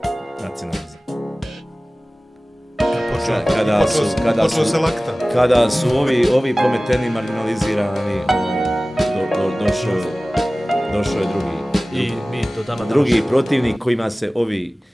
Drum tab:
CC |--------x-------|x---------------|----------------|----------------|
RD |----------------|--x-x-x-xxx-x-x-|xxx-x-x-x-x-x-x-|x-x-x-x-xxx-x-x-|
HH |x-x-x-x---------|----------------|----------------|----------------|
SD |----o-----------|----o-------o---|----o-------o-o-|----o-------o---|
FT |----------------|--o---o--------o|--o------------o|--o------------o|
BD |o---o---o-------|o---o---o---o---|o---o---o---o---|o---o---o---o---|

CC |----------------|
RD |xxx-x-x-x-x-x-x-|
HH |----------------|
SD |----o-------o---|
FT |--o------------o|
BD |o---o---o---o---|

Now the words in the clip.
nacionalizam. I počeo, Kada- kada počeo, su- kada počeo su- se lakta. Kada su ovi, ovi pometeni marginalizirani, ono, do, do, došao je došao je drugi, I drugi, mi do dana drugi današnjeg- protivnik kojima se ovi